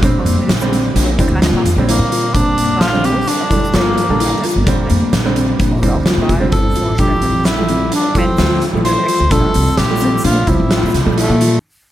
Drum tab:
HH |xxxxxxxxxx|xxxxxxxxxx|xxxxxxxxxx|xxxxxxxxxx|
SD |--o---o---|--o---o---|--o---o---|--o---o---|
BD |o----o----|o----o----|o---oo-oo-|o----o----|

HH |xxxxxxxxxx|
SD |--o---oo--|
BD |o----o----|